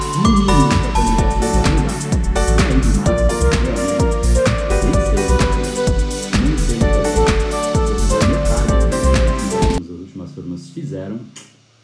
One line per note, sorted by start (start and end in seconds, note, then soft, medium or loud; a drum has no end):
0.00 3.02 D3 medium
0.00 3.02 F#3 medium
0.00 3.02 A3 medium
0.00 3.02 F#4 medium
0.00 3.02 A4 medium
0.00 0.22 C6 loud
0.00 open hi-hat medium
0.00 shaker medium
0.13 shaker medium
0.25 0.47 D6 loud
0.25 kick loud
0.25 closed hi-hat medium
0.25 shaker medium
0.36 shaker medium
0.48 0.62 F#1 medium
0.48 0.85 F#4 medium
0.48 0.85 A4 medium
0.48 0.85 D5 medium
0.48 0.97 B5 loud
0.48 open hi-hat medium
0.48 shaker medium
0.60 shaker medium
0.71 0.79 F#2 loud
0.71 kick loud
0.71 snare medium
0.71 clap loud
0.71 closed hi-hat medium
0.71 shaker medium
0.83 shaker medium
0.95 1.02 F#1 medium
0.95 1.85 A5 medium
0.95 open hi-hat medium
0.95 shaker soft
1.07 1.20 E1 medium
1.07 shaker medium
1.18 1.40 F#1 loud
1.18 1.31 F#4 medium
1.18 1.31 A4 medium
1.18 1.31 D5 medium
1.18 kick loud
1.18 closed hi-hat medium
1.18 shaker medium
1.30 shaker medium
1.42 1.91 F#4 medium
1.42 1.91 A4 medium
1.42 1.92 D5 medium
1.42 open hi-hat medium
1.42 shaker medium
1.53 1.61 A1 medium
1.53 shaker medium
1.65 1.80 F#1 loud
1.65 kick loud
1.65 snare medium
1.65 clap loud
1.65 closed hi-hat medium
1.65 shaker medium
1.77 shaker medium
1.89 open hi-hat medium
1.89 shaker medium
2.01 shaker medium
2.12 kick loud
2.12 closed hi-hat medium
2.12 shaker medium
2.24 2.31 E1 medium
2.24 shaker medium
2.35 2.43 F#1 medium
2.35 2.73 F#4 medium
2.35 2.73 A4 medium
2.35 2.73 D5 loud
2.35 open hi-hat medium
2.35 shaker medium
2.47 2.62 A1 medium
2.47 shaker medium
2.59 kick loud
2.59 snare loud
2.59 clap loud
2.59 closed hi-hat medium
2.59 shaker medium
2.71 2.78 F#1 loud
2.71 shaker medium
2.83 2.97 G1 medium
2.83 open hi-hat medium
2.83 shaker soft
2.94 shaker medium
3.06 3.27 A#1 loud
3.06 8.65 D3 medium
3.06 4.68 F3 medium
3.06 4.68 A#3 medium
3.06 3.18 F4 medium
3.06 4.68 F4 medium
3.06 3.18 A#4 medium
3.06 4.68 A#4 medium
3.06 3.27 D5 loud
3.06 3.18 D5 medium
3.06 kick loud
3.06 closed hi-hat medium
3.06 shaker medium
3.18 shaker medium
3.29 3.79 F4 medium
3.29 3.79 A#4 medium
3.29 3.79 D5 medium
3.29 open hi-hat medium
3.29 shaker medium
3.41 3.48 C2 loud
3.41 3.52 A#4 medium
3.41 shaker medium
3.53 3.67 A#1 medium
3.53 kick loud
3.53 snare medium
3.53 clap loud
3.53 closed hi-hat medium
3.53 shaker medium
3.65 shaker medium
3.76 3.97 D5 medium
3.76 open hi-hat medium
3.76 shaker medium
3.88 shaker medium
4.00 4.10 A#4 medium
4.00 kick loud
4.00 closed hi-hat medium
4.00 shaker medium
4.11 shaker medium
4.23 4.37 A#1 loud
4.23 open hi-hat medium
4.23 shaker medium
4.35 4.45 C5 medium
4.35 shaker medium
4.46 4.54 A#2 loud
4.46 4.80 D5 medium
4.46 kick loud
4.46 snare medium
4.46 clap loud
4.46 closed hi-hat medium
4.46 shaker medium
4.58 shaker soft
4.70 4.77 G1 loud
4.70 6.79 G3 medium
4.70 6.79 B3 medium
4.70 5.07 F#4 medium
4.70 5.08 G4 medium
4.70 6.79 B4 medium
4.70 5.08 B4 medium
4.70 8.64 F#5 medium
4.70 open hi-hat medium
4.70 shaker soft
4.82 4.89 F#1 medium
4.82 shaker medium
4.93 5.15 G1 loud
4.93 5.04 D5 loud
4.93 kick loud
4.93 closed hi-hat medium
4.93 shaker medium
5.05 shaker medium
5.17 5.66 F#4 medium
5.17 5.66 G4 medium
5.17 5.67 B4 medium
5.17 open hi-hat medium
5.17 shaker medium
5.28 5.36 B1 loud
5.28 5.39 B4 medium
5.28 shaker medium
5.40 5.55 G1 loud
5.40 5.51 B4 medium
5.40 kick loud
5.40 snare medium
5.40 clap loud
5.40 closed hi-hat medium
5.40 shaker medium
5.52 shaker medium
5.64 open hi-hat medium
5.64 shaker medium
5.76 6.09 B4 medium
5.76 shaker medium
5.87 6.01 F#1 loud
5.87 kick loud
5.87 closed hi-hat medium
5.87 shaker medium
5.99 shaker medium
6.11 open hi-hat medium
6.11 shaker medium
6.22 shaker medium
6.34 6.48 G1 loud
6.34 kick loud
6.34 snare medium
6.34 clap loud
6.34 closed hi-hat medium
6.34 shaker medium
6.46 shaker medium
6.58 6.72 E1 medium
6.58 open hi-hat medium
6.58 shaker soft
6.69 shaker medium
6.81 7.02 F#1 loud
6.81 8.67 F#3 medium
6.81 8.67 A3 medium
6.81 6.93 D4 medium
6.81 6.93 F#4 medium
6.81 8.67 A4 medium
6.81 6.94 A4 medium
6.81 7.02 D5 loud
6.81 kick loud
6.81 closed hi-hat medium
6.81 shaker medium
6.93 shaker medium
7.04 7.54 D4 medium
7.04 7.54 F#4 medium
7.04 7.54 A4 medium
7.04 open hi-hat medium
7.04 shaker medium
7.16 7.23 A1 loud
7.16 7.27 A4 medium
7.16 shaker medium
7.28 7.42 F#1 medium
7.28 kick loud
7.28 snare medium
7.28 clap loud
7.28 closed hi-hat medium
7.28 shaker medium
7.40 shaker medium
7.51 7.72 D5 medium
7.51 open hi-hat medium
7.51 shaker medium
7.63 shaker medium
7.75 7.85 A4 medium
7.75 kick loud
7.75 closed hi-hat medium
7.75 shaker medium
7.86 shaker medium
7.98 8.12 F#1 medium
7.98 open hi-hat medium
7.98 shaker medium
8.10 8.20 C5 medium
8.10 shaker medium
8.21 8.29 F#2 loud
8.21 8.55 D5 medium
8.21 kick loud
8.21 snare loud
8.21 clap loud
8.21 closed hi-hat medium
8.21 shaker medium
8.33 shaker soft
8.45 8.52 F#1 medium
8.45 open hi-hat medium
8.45 shaker soft
8.57 8.64 G1 medium
8.57 shaker medium
8.68 8.90 A1 loud
8.68 9.78 C3 medium
8.68 9.78 G3 medium
8.68 9.78 A3 medium
8.68 8.81 C4 medium
8.68 9.78 E4 medium
8.68 9.78 G4 medium
8.68 8.81 G4 medium
8.68 8.81 A4 medium
8.68 8.79 D5 loud
8.68 kick loud
8.68 closed hi-hat medium
8.68 shaker medium
8.80 shaker medium
8.92 9.41 C4 medium
8.92 9.41 G4 medium
8.92 9.42 C5 medium
8.92 open hi-hat medium
8.92 shaker medium
9.03 9.17 C2 medium
9.03 9.14 C5 medium
9.03 shaker medium
9.15 9.30 A1 loud
9.15 9.26 C5 medium
9.15 kick loud
9.15 snare medium
9.15 clap loud
9.15 closed hi-hat medium
9.15 shaker medium
9.27 shaker medium
9.39 open hi-hat medium
9.39 shaker medium
9.51 9.78 A4 medium
9.51 shaker medium
9.62 9.76 G1 loud
9.62 kick loud
9.62 snare medium
9.62 closed hi-hat medium
9.62 shaker medium
9.70 snare medium
9.70 shaker medium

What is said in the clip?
No mínimo, sua comunicação vai mudar. E aí, no máximo, meu amigo, nem sei onde pode chegar. Nem sei onde pode chegar. Se você fizer metade do que os últimos alunos das últimas turmas fizeram,